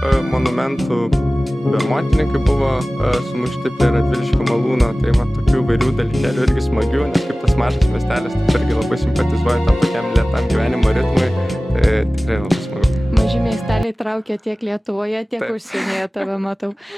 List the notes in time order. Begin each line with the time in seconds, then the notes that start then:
Already playing: D5 D6 F#6
0.11 D3 E3 C4 E4, kick, closed hi-hat, high conga
0.19 F#3
0.32 D2
0.46 cross-stick, closed hi-hat, muted conga, high conga
0.65 muted conga
0.78 D3 F#3 C4 D4, closed hi-hat, high conga, low conga
1.12 C#2 C3 C#3 G#3 F4 C#5 C#6, kick, closed hi-hat, low conga
1.47 A#4, closed hi-hat
1.65 C3 C#3 G#3 G#4
1.80 cross-stick, closed hi-hat
1.98 muted conga
2.12 C2 G#3 C#4 F4, kick, closed hi-hat, high conga
2.46 G#1, kick, closed hi-hat, high conga
2.64 muted conga
2.79 closed hi-hat, high conga
3.00 G#1
3.13 cross-stick, closed hi-hat, muted conga, high conga
3.32 muted conga
3.46 closed hi-hat, high conga, low conga
3.79 C#2 C3 C#3 G#3 F4, closed hi-hat, low conga
4.14 F4, closed hi-hat
4.33 C3 C#3 G#3 D#4, kick
4.46 cross-stick, closed hi-hat
4.80 muted fingered electric bass stroke, kick, closed hi-hat, high conga, low conga
5.01 C2
5.14 G#1, kick, closed hi-hat, high conga
5.47 C3 C#3 G#3 F4, kick, closed hi-hat, high conga
5.67 G#1
5.81 cross-stick, closed hi-hat, high conga
6.00 muted conga
6.13 C#3 G#3 C4 G#4, open hi-hat, high conga, low conga
6.48 C#2 C4 C#4 D#4 F4 G#4 C5 F5, kick, closed hi-hat, muted conga, low conga
6.67 muted conga
6.80 A#4, closed hi-hat
7.00 high conga
7.14 C5, snare, closed hi-hat
7.47 C2 G#4, kick, closed hi-hat, high conga, low conga
7.69 snare
7.81 A#1 G#3 D4 F#4 C#5 F#5, kick, closed hi-hat, muted conga, high conga
8.14 E4, closed hi-hat, high conga
8.35 G#1
8.48 C#2 D4, snare, closed hi-hat, muted conga, high conga
8.67 snare, muted conga
8.81 F#4 C#5, closed hi-hat, high conga, low conga
9.02 C#2
9.15 D#2 F#3 C#4 F4 F#4 F5 A#5, closed hi-hat, muted conga, low conga
9.35 muted conga
9.49 A#4, closed hi-hat
9.68 C5, kick, high conga
9.82 A#4, snare, closed hi-hat
10.02 C5, muted conga
10.16 C#2, kick, closed hi-hat, high conga, low conga
10.36 A#4, snare
10.50 D2 F#3 C4 E4 F#4 G#4 E5 A5, closed hi-hat, muted conga, high conga
10.69 muted fingered electric bass stroke, muted conga
10.83 C2 A4, kick, closed hi-hat, high conga
11.04 B4
11.16 F#2, snare, closed hi-hat, high conga
11.36 C5, muted conga
11.50 closed hi-hat, high conga, low conga
11.70 B1
11.83 C#2 C3 F3 G#3 C4 D#4 F4, kick, closed hi-hat, muted conga, low conga
12.02 muted conga
12.18 closed hi-hat
12.36 high conga
12.50 C5, snare, closed hi-hat, muted conga
12.69 muted conga
12.84 C2, kick, closed hi-hat, high conga, low conga
13.16 A#1 F4 C#5 F5 G#5, kick, closed hi-hat, high conga
13.41 G#5
13.51 closed hi-hat, high conga
13.69 G#1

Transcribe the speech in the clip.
monumentų bermontininkai buvo sumušti prie radviliškio malūno. Tai va tokių įvairių dalykėlių irgi smagių nes kaip tas mažas miestelis taip irgi labai simpatizuoju tam tokiam lėtam gyvenimo ritmui. Tai tikrai labai smagu. Maži miesteliai traukia tiek lietuvoje tiek užsienyje tave matau.